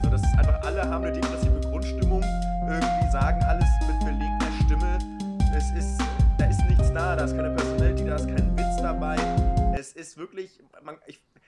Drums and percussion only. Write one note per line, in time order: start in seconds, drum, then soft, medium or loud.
0.04 kick medium
0.04 closed hi-hat medium
0.23 kick medium
0.23 closed hi-hat medium
0.34 kick loud
0.43 kick loud
0.43 closed hi-hat medium
0.63 open hi-hat medium
0.83 closed hi-hat medium
1.23 snare loud
1.23 clap medium
1.23 closed hi-hat medium
1.43 kick medium
1.43 closed hi-hat medium
1.62 closed hi-hat medium
1.82 closed hi-hat medium
2.02 closed hi-hat medium
2.22 open hi-hat medium
2.42 closed hi-hat medium
2.82 snare loud
2.82 clap medium
2.82 closed hi-hat medium
3.02 kick loud
3.02 closed hi-hat medium
3.21 kick medium
3.21 closed hi-hat medium
3.41 kick medium
3.41 closed hi-hat medium
3.61 kick loud
3.61 closed hi-hat medium
3.81 open hi-hat medium
4.01 closed hi-hat medium
4.40 snare loud
4.40 clap medium
4.40 closed hi-hat medium
4.60 kick loud
4.60 closed hi-hat medium
4.80 closed hi-hat medium
5.00 closed hi-hat medium
5.20 closed hi-hat medium
5.40 kick loud
5.40 closed hi-hat medium
5.40 open hi-hat medium
5.47 closed hi-hat medium
5.53 closed hi-hat soft
5.60 closed hi-hat medium
5.99 snare loud
5.99 clap medium
5.99 closed hi-hat medium
6.19 kick loud
6.19 closed hi-hat medium
6.39 kick medium
6.39 closed hi-hat medium
6.59 kick medium
6.59 closed hi-hat medium
6.70 kick loud
6.79 kick loud
6.79 closed hi-hat medium
6.99 open hi-hat medium
7.19 closed hi-hat medium
7.58 snare loud
7.58 clap medium
7.58 closed hi-hat medium
7.78 kick loud
7.78 closed hi-hat medium
7.98 closed hi-hat medium
8.18 closed hi-hat medium
8.38 closed hi-hat medium
8.58 open hi-hat medium
8.78 closed hi-hat medium
9.17 snare loud
9.17 clap medium
9.17 closed hi-hat medium
9.37 kick medium
9.37 closed hi-hat medium
9.57 kick medium
9.57 closed hi-hat medium